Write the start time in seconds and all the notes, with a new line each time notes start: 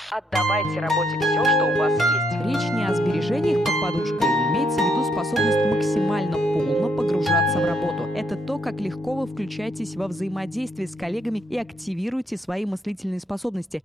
0.32 G#2 C6
0.65 D#3
0.87 D#4 A#5
1.21 G#4 G#5
1.43 C4 G#5
1.75 G#4
1.97 A#2 F5
2.31 F3
2.54 D4 F5
2.88 G#4
3.10 G#3
3.44 G#4
3.65 D#3 C6
3.97 G#3
4.20 D#3 A#3 D#4 G4 A#5
4.54 A#3
4.78 G4 A#5
5.12 G4
5.36 G#2 D#3 C4 D#4 G#4 G#5
5.71 D#3
5.96 D#4
6.34 G#4
6.59 C4
7.00 G#4
7.26 G#2 G#5
7.37 D#3
7.47 C4
7.57 D#4
7.67 G#4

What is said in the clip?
Отдавайте работе все, что у вас есть. Речь не о сбережениях под подушкой, имеется в виду способность максимально полно погружаться в работу. Это то, как легко вы включаетесь во взаимодействие с коллегами и активируете свои мыслительные способности,